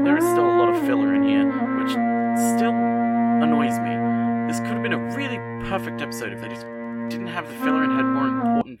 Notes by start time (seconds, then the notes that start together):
Already playing: A#2
0.05 F4
0.78 D#4
0.82 C#4
1.50 C4
1.59 A#3
1.65 C4
1.96 A#3
7.59 C4
8.43 A#3